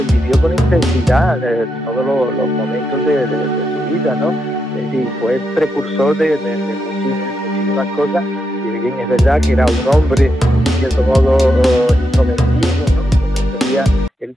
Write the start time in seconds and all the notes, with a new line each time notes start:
Already playing: D3 A3 F#4
0.09 D2, kick, closed hi-hat
0.33 D2, kick, closed hi-hat
0.58 D2, closed hi-hat, mid tom, cowbell
0.82 E2, snare, closed hi-hat
1.07 C#2, kick, closed hi-hat, mid tom
1.32 D3 A3 F#4
5.01 G3 D4 A#4
9.19 D2 D3 A3 F#4, kick, closed hi-hat
9.43 closed hi-hat
9.68 snare, closed hi-hat
9.92 D2, kick, closed hi-hat
10.17 D2, kick, closed hi-hat
10.41 D2, closed hi-hat, mid tom, cowbell
10.66 E2, snare, closed hi-hat
10.91 C#2, closed hi-hat
11.15 D2 B3, kick, closed hi-hat
11.40 closed hi-hat
11.64 snare, closed hi-hat
11.89 D2, kick, closed hi-hat
12.14 D2, kick, closed hi-hat
12.38 D2, closed hi-hat, mid tom, cowbell
12.63 E2, snare, closed hi-hat
12.87 G1 G3 D4 A#4, kick, closed hi-hat
13.12 kick, closed hi-hat
13.36 closed hi-hat
13.61 snare, closed hi-hat
13.86 G1, kick, closed hi-hat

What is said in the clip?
y vivió con intensidad eh, todos los, momentos de, de, su vida no es decir fue precursor de, de, muchísimas cosas si bien es verdad que era un hombre en cierto modo introvertido no que prefería el